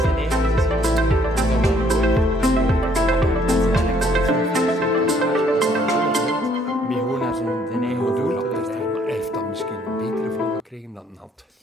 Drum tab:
SH |-x-x-x-x|-x-x-x-x|-x-x-x-x|--------|
SD |------r-|------r-|------r-|--------|
BD |o-o-o-o-|o-o-o-o-|--------|--------|

SH |--------|
SD |--------|
BD |--------|